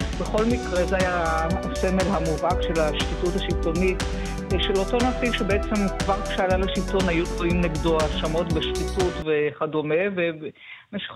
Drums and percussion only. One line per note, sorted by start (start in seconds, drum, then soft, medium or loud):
0.00 kick loud
0.00 snare loud
0.00 closed hi-hat medium
0.13 snare medium
0.13 closed hi-hat soft
0.26 closed hi-hat medium
0.38 snare loud
0.38 closed hi-hat medium
0.50 kick loud
0.50 closed hi-hat medium
0.50 crash loud
0.63 closed hi-hat soft
0.76 open hi-hat loud
0.88 closed hi-hat medium
1.00 kick loud
1.00 snare loud
1.00 clap loud
1.00 closed hi-hat medium
1.25 open hi-hat medium
1.38 closed hi-hat medium
1.50 kick loud
1.50 closed hi-hat medium
1.63 closed hi-hat soft
1.76 open hi-hat loud
1.88 closed hi-hat medium
2.00 kick loud
2.00 snare loud
2.00 clap loud
2.00 closed hi-hat medium
2.13 closed hi-hat soft
2.25 open hi-hat loud
2.38 closed hi-hat medium
2.50 kick loud
2.50 closed hi-hat medium
2.63 closed hi-hat soft
2.76 open hi-hat loud
2.76 high conga medium
2.88 closed hi-hat medium
3.01 kick loud
3.01 snare loud
3.01 clap loud
3.01 closed hi-hat medium
3.26 open hi-hat medium
3.38 closed hi-hat medium
3.50 kick loud
3.50 closed hi-hat medium
3.63 closed hi-hat soft
3.75 kick medium
3.75 open hi-hat loud
3.88 closed hi-hat medium
4.00 kick loud
4.00 snare loud
4.00 clap loud
4.00 closed hi-hat medium
4.13 closed hi-hat soft
4.13 high conga medium
4.26 open hi-hat medium
4.38 closed hi-hat medium
4.38 high conga medium
4.50 kick loud
4.50 closed hi-hat medium
4.63 closed hi-hat soft
4.75 open hi-hat loud
4.88 closed hi-hat medium
5.00 kick loud
5.00 snare loud
5.00 clap loud
5.00 closed hi-hat medium
5.25 open hi-hat medium
5.38 closed hi-hat medium
5.50 kick loud
5.50 closed hi-hat medium
5.63 closed hi-hat soft
5.75 open hi-hat loud
5.88 closed hi-hat medium
6.00 kick loud
6.00 snare loud
6.00 clap loud
6.00 closed hi-hat medium
6.13 closed hi-hat soft
6.26 open hi-hat medium
6.38 closed hi-hat medium
6.50 kick loud
6.50 closed hi-hat medium
6.63 closed hi-hat soft
6.75 open hi-hat loud
6.75 high conga medium
6.88 closed hi-hat medium
7.00 kick loud
7.00 snare loud
7.00 clap loud
7.00 closed hi-hat medium
7.25 open hi-hat medium
7.38 closed hi-hat medium
7.50 kick loud
7.50 closed hi-hat medium
7.63 closed hi-hat soft
7.75 kick medium
7.75 open hi-hat loud
7.88 closed hi-hat medium
7.88 high conga medium
8.00 kick loud
8.00 snare loud
8.00 clap loud
8.00 closed hi-hat medium
8.13 closed hi-hat soft
8.13 high conga medium
8.25 open hi-hat medium
8.38 closed hi-hat medium
8.38 high conga medium
8.50 kick loud
8.50 closed hi-hat medium
8.50 tambourine soft
8.63 closed hi-hat soft
8.75 open hi-hat loud
8.75 tambourine medium
8.88 closed hi-hat medium
8.88 tambourine soft
9.00 kick loud
9.00 snare loud
9.00 clap loud
9.00 closed hi-hat medium
9.00 tambourine soft